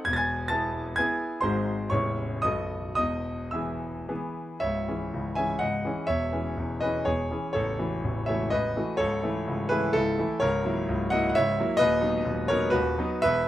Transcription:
0.05 E1 E2 G#6
0.13 G#6 A6
0.18 G#5
0.48 B3 E4 G#4 A5 A6
0.96 B3 E4 G#4 G#5 G#6
1.41 G#1 G#2 G#3 D#4 C5 C6
1.45 F#4
1.90 A0 A1 G#3 C#4 E4 C#5 C#6
2.42 B0 B1 F#3 B3 D#5 D#6
2.46 A4
2.95 E1 E2 D#5 D#6
3.51 E3 B3 G#4 E5 E6
4.09 E3 B3 G#4
4.60 C#1 C#2 C#5 E5
4.88 E3 C#4 G#4
5.14 C#1 C#2
5.35 E3 C#4 G#4 E5 G#5
5.59 C#1 C#2 D#5 F#5
5.85 E3 C#4 G#4
6.07 E1 E2 C#5 E5
6.33 E3 C#4 G#4
6.57 E1 E2
6.81 E3 C#4 G#4 B4 D#5
7.05 E1 E2 G#4 C#5
7.31 E3 C#4 G#4
7.53 A0 A1 A4 C#5
7.79 E3 A3 F#4
8.03 A0 A1
8.26 E3 A3 F#4 C#5 E5
8.50 A0 A1 B4 D#5
8.76 E3 A3 F#4
8.97 C#1 C#2 A4 C#5
9.23 E3 A3 E4
9.48 C#1 C#2
9.69 E3 A3 E4 G#4 B4
9.93 C#1 C#2 E4 A4
10.19 E3 A3 E4
10.40 C#1 C#2 A#4 C#5
10.64 F#3 A#3 E4
10.88 C#1 C#2
11.10 F#3 A#3 E4 D#5 F#5
11.29 F#5
11.35 C#1 C#2 C#5 E5
11.60 F#3 A#3 E4
11.77 D#1 D#2 B4 D#5
12.01 F#3 B3 D#4
12.25 D#1 D#2
12.48 F#3 B3 D#4 A#4 C#5
12.70 D#1 D#2 F#4 B4
12.98 F#3 B3 D#4
13.22 E1 E2 B4 E5

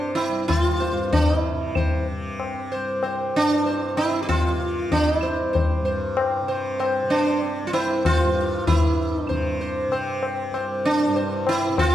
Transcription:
Already playing: C2 G2 C3 D4 C5
0.15 E4, tabla na
0.30 C2
0.48 E4, tabla na, tabla ge
0.60 F4
0.80 C5, tabla te
0.92 G2
1.12 D4, tabla tin, tabla ge
1.27 D#4
1.40 E4
1.52 C3
1.75 C5, tabla tin, tabla ge
2.12 C3
2.40 tabla na
2.72 C2 C5
3.03 C5, tabla na
3.36 G2 D4
3.66 C5, tabla tin
3.97 C3 E4, tabla na
4.23 G4
4.29 F4, tabla na, tabla ge
4.59 C3, tabla te
4.92 D4, tabla tin, tabla ge
5.07 D#4
5.18 C2 E4
5.23 C5
5.53 C5, tabla tin, tabla ge
5.81 G2
5.85 C5
6.17 tabla na
6.42 C3
6.48 C5
6.79 C5, tabla na
7.03 C3
7.10 D4 C5
7.42 tabla tin
7.63 C2
7.67 F4
7.73 E4 C5, tabla na
8.05 F4 C5, tabla na, tabla ge
8.24 G2
8.67 G2 E4, tabla tin, tabla ge
9.14 D#4
9.26 C3 D4 C5, tabla tin, tabla ge
9.61 C5
9.88 C3, tabla na
9.92 C5
10.23 tabla na
10.50 C2
10.54 C5, tabla na
10.85 D4
11.08 G2
11.16 C5, tabla tin
11.47 E4, tabla na
11.68 C3
11.78 F4, tabla na, tabla ge

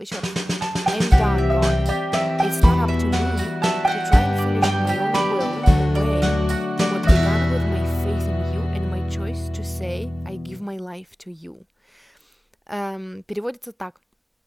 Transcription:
0.11 snare
0.23 snare
0.36 snare
0.49 snare
0.61 A5, snare
0.75 snare
0.86 G5, snare
1.00 snare
1.11 C2 C3 E3 G3 C4 G4 F#5, kick, ride, tambourine
1.38 E5
1.50 E5
1.62 E3 G3 C4 G4 G5, snare, ride
1.86 G3 C4 G4 D5, tambourine
2.12 E3 G3 C4 G4 E5, snare, ride
2.38 G5, ride
2.49 tambourine
2.61 E2 B2 E3 G3 B3 F#4 B5, kick, ride, tambourine
2.88 E5
3.12 E3 G3 B3 F#4 F#5, snare, ride
3.37 F#4, tambourine
3.62 E3 G3 B3 F#4 E5 A5, snare, ride
3.85 F#5 G5, ride
4.00 tambourine
4.12 G2 D3 G3 B3 D4 G4 F#5, kick, ride, tambourine
4.38 D5
4.62 G3 B3 D4 G4 G5, snare, ride
4.87 G4, tambourine
5.14 G3 B3 D4 G4 D5 B5, snare, ride
5.40 G3 B3 D4 G4, ride
5.53 tambourine
5.63 D2 F#3 A3 F#4 F#5, tambourine
5.67 D3 F#3 A3 D4 F#4, kick, ride
5.79 tambourine
5.95 D5
6.22 F#3 A3 D4 F#4 F#5, snare, ride
6.49 F#4, tambourine
6.78 F#3 A3 D4 F#4 D5, snare, ride, tambourine
6.94 tambourine
7.03 E2 F#4 E5
7.07 E2 B2 E3 G3 B3 F#4, kick, crash, tambourine
7.12 E3 E5
7.16 G3 E4
7.23 F#4

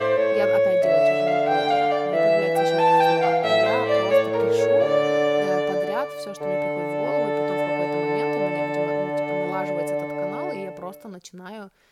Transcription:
Already playing: A2 C5
0.17 A2 C#5
0.82 D3 E5
1.27 F5
1.48 G5
1.69 F5
1.91 D5
2.13 E3 E5
2.56 G5
2.78 A5
2.99 G5
3.21 F5 F#5
3.26 F5
3.43 A2 E5
3.65 C5
3.88 D5
4.11 A2 C#5
4.33 A#4
4.57 C#5
4.82 D3 D5
6.41 D3 A4 D5

